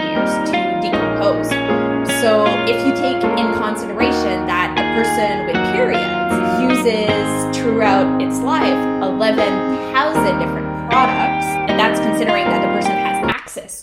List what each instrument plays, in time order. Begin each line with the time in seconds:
Already playing: grand piano D#2 D#3 G3 A#3 C4 D#4 F4 A#4, lead electric guitar D#4 D#5
0.15 grand piano G3 A#3 C4 D#4 A#4
0.53 lead electric guitar F4 F5
0.92 grand piano A#1 A#2 G#3 A#3 C#4 F4 A4, lead electric guitar D#4 D#5
1.00 grand piano A#4
1.51 lead electric guitar C#4 C#5
1.69 grand piano G#3 A#3 C#4 F4 G#4
2.09 lead electric guitar C#4 C#5
2.46 grand piano G#3 A#3 C#4 F4 C#5, lead electric guitar F4 F5
3.23 grand piano G#3 A#3 C#4 F4 A4
3.30 grand piano A#4
3.99 grand piano D#2 D#3 A#3 D#4 F#4
4.76 grand piano A#3 D#4 F4, lead electric guitar G#4 G#5
5.53 grand piano F#3 A#3 D#4, lead electric guitar F#4 F#5
5.94 lead electric guitar F4 F5
6.30 grand piano F#3 A#3 D#4
6.70 lead electric guitar D#4 D#5
7.08 grand piano G#1 G#2 C4 D#4 G#4, lead electric guitar C4 C5
7.84 grand piano C4 D#4 G#4
8.60 grand piano C4 D#4 G#4
9.37 grand piano C4 D#4 G#4
10.15 grand piano D#2 D#3 G3 A#3 C4 D#4 A#4
10.92 grand piano G3 A#3 C4 D#4 C5, lead electric guitar G4 G5
11.69 grand piano G3 A#3 C4 D#4 G4, lead electric guitar D#4 D#5
12.28 lead electric guitar F4 F5
12.45 grand piano G3 A#3 C4 D#4 A#4
12.85 lead electric guitar G4 G5
13.22 grand piano C#2 C#3 G#3 A#3 C#4 F4 A#4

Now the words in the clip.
years to decompose. So, if you take in consideration that a person with periods uses throughout its life 11,000 different products, and that's considering that the person has access